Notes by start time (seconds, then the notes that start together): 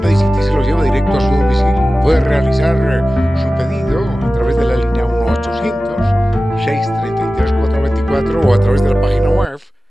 0.02 G1 G3 A5
0.20 D4
0.38 B4
0.54 D4
0.72 F4
0.89 D4
1.07 B1 G3 G5
1.24 D4
1.41 B4
1.59 D4
1.77 B1 F4
1.94 D4
2.11 C2 C3 E5
2.29 G3
2.46 G4
2.64 G3
2.81 E4
3.00 G3
3.16 E2 C3 E5
3.34 G3
3.52 G4
3.70 G3
3.87 A1 E4
4.05 G3
4.21 A#1 A#3 A#4
4.40 F4
4.57 A#3
4.75 F4
4.92 A#3
5.09 F4
5.27 D2 A#3 D5
5.45 F4
5.62 A#3
5.80 F4
5.98 G1 A#3 F5
6.15 F4
6.33 A1 A3 G5
6.50 E4
6.69 C#5
6.86 E4
7.03 G4
7.21 E4
7.38 C#2 A3
7.57 E4
7.74 C#5
7.91 E4
8.08 F1 G4
8.25 E4
8.42 G1 G3 B4
8.59 D4
8.77 F4
8.95 D4
9.12 F4
9.30 D4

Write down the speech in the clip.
Medicity se lo lleva directo a su domicilio. Puede realizar su pedido a través de la línea 1-800-633-424 o a través de la página web